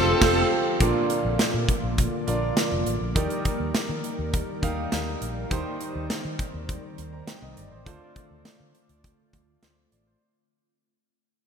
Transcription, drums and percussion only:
0.21 kick, snare, crash
0.80 kick, closed hi-hat
1.10 closed hi-hat
1.39 snare, closed hi-hat
1.69 kick, closed hi-hat
1.98 kick, closed hi-hat
2.28 closed hi-hat
2.57 snare, closed hi-hat
2.86 closed hi-hat
3.16 kick, closed hi-hat
3.30 closed hi-hat
3.45 kick, closed hi-hat
3.75 snare, closed hi-hat
4.04 closed hi-hat
4.34 kick, closed hi-hat
4.63 kick, closed hi-hat
4.92 snare, closed hi-hat
5.22 closed hi-hat
5.51 kick, closed hi-hat
5.81 closed hi-hat
6.10 snare, closed hi-hat
6.39 kick, closed hi-hat
6.69 kick, closed hi-hat
6.98 closed hi-hat
7.27 snare, closed hi-hat
7.57 closed hi-hat
7.86 kick, closed hi-hat
8.16 kick, closed hi-hat
8.45 snare, closed hi-hat
8.75 closed hi-hat
8.89 closed hi-hat
9.04 kick, closed hi-hat
9.33 kick, closed hi-hat
9.63 snare, closed hi-hat
9.92 closed hi-hat

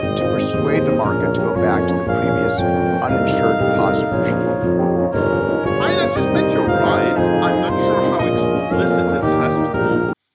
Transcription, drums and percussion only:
0.03 concert bass drum, snare
0.20 snare
0.37 snare
0.53 concert bass drum, snare
1.04 concert bass drum, snare, crash
1.38 snare
1.55 concert bass drum, snare
2.07 concert bass drum, snare
2.24 snare
2.41 snare
2.58 concert bass drum, snare
3.09 concert bass drum, snare
3.43 snare
3.60 concert bass drum, snare
4.11 concert bass drum, snare
4.62 concert bass drum, snare
5.14 concert bass drum, snare, crash
5.48 snare
5.65 concert bass drum, snare
6.16 concert bass drum, snare
6.33 snare
6.50 snare
6.67 concert bass drum, snare
7.18 concert bass drum, snare
7.52 snare
7.69 concert bass drum, snare
8.20 concert bass drum, snare
8.37 snare
8.55 snare
8.72 concert bass drum, snare
9.23 concert bass drum, snare, crash
9.57 snare
9.74 concert bass drum, snare

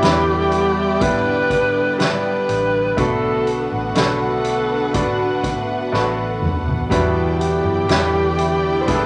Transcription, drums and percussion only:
0.02 snare, closed hi-hat
0.52 closed hi-hat
1.01 kick, closed hi-hat
1.50 kick, closed hi-hat
2.00 snare, closed hi-hat
2.49 closed hi-hat
2.98 kick, closed hi-hat
3.47 closed hi-hat
3.95 snare, closed hi-hat
4.45 closed hi-hat
4.94 kick, closed hi-hat
5.44 kick, closed hi-hat
5.93 snare
6.42 mid tom
6.67 floor tom
6.91 kick, closed hi-hat
7.41 closed hi-hat
7.89 snare, closed hi-hat
8.38 closed hi-hat
8.88 kick, closed hi-hat

